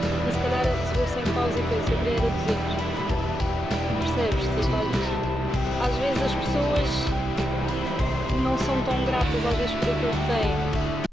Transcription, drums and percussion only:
0.02 snare, ride, tambourine
0.20 tambourine
0.34 ride, tambourine
0.50 snare
0.64 kick, ride
0.81 tambourine
0.94 kick, ride, tambourine
1.11 tambourine
1.25 snare, ride, tambourine
1.41 tambourine
1.57 ride, tambourine
1.71 tambourine
1.87 kick, ride
2.02 tambourine
2.18 kick, ride, tambourine
2.48 snare, ride, tambourine
2.64 tambourine
2.78 ride, tambourine
2.95 snare
3.09 kick, ride
3.25 tambourine
3.40 kick, ride, tambourine
3.56 tambourine
3.71 snare, ride, tambourine
3.87 tambourine
4.02 ride, tambourine
4.18 tambourine
4.32 kick, ride
4.48 tambourine
4.62 kick, ride, tambourine
4.93 snare, ride, tambourine
5.10 tambourine
5.23 ride, tambourine
5.54 kick, ride
5.71 tambourine
5.84 kick, ride, tambourine
6.01 tambourine
6.15 snare, ride, tambourine
6.31 tambourine
6.46 ride, tambourine
6.62 tambourine
6.76 kick, ride, tambourine
6.93 tambourine
7.07 kick, ride, tambourine
7.37 snare, ride, tambourine
7.54 tambourine
7.68 ride, tambourine
7.84 snare, tambourine
7.99 kick, ride, tambourine
8.15 tambourine
8.29 kick, ride, tambourine
8.46 tambourine
8.60 snare, ride, tambourine
8.76 tambourine
8.91 ride
9.06 tambourine
9.21 kick, crash
9.37 tambourine
9.51 kick, ride, tambourine
9.82 snare, ride, tambourine
9.98 tambourine
10.13 ride, tambourine
10.29 snare
10.43 kick, ride
10.60 tambourine
10.73 kick, ride, tambourine
10.92 tambourine

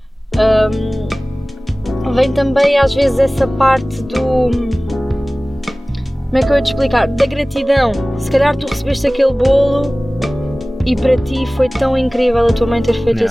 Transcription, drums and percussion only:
0.34 kick, closed hi-hat
0.73 closed hi-hat
0.92 closed hi-hat
1.10 cross-stick, closed hi-hat
1.49 closed hi-hat
1.67 kick, closed hi-hat
1.86 closed hi-hat
2.23 closed hi-hat
2.60 closed hi-hat
2.64 cross-stick
2.83 kick
3.02 closed hi-hat
3.38 kick, closed hi-hat
3.77 closed hi-hat
3.96 closed hi-hat
4.15 cross-stick, closed hi-hat
4.53 kick, closed hi-hat
4.71 kick, closed hi-hat
4.90 closed hi-hat
5.11 kick
5.27 closed hi-hat
5.63 closed hi-hat
5.68 cross-stick
6.06 closed hi-hat
6.41 kick, closed hi-hat
6.80 closed hi-hat
7.18 cross-stick, closed hi-hat
7.57 closed hi-hat
7.77 kick
7.94 closed hi-hat
8.31 closed hi-hat
8.67 closed hi-hat
8.72 cross-stick
8.90 kick
9.09 open hi-hat
9.45 kick, closed hi-hat
9.84 closed hi-hat
10.22 cross-stick, closed hi-hat
10.61 closed hi-hat
10.80 kick
10.98 closed hi-hat
11.18 kick
11.35 closed hi-hat
11.71 closed hi-hat
11.75 cross-stick
12.13 open hi-hat
12.49 kick, closed hi-hat
12.88 closed hi-hat

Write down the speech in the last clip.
Hum, vem também às vezes essa parte do. Como é que eu ia te explicar? Da gratidão. Se calhar tu recebeste aquele bolo e para ti foi tão incrível a tua mãe ter feito Yeah.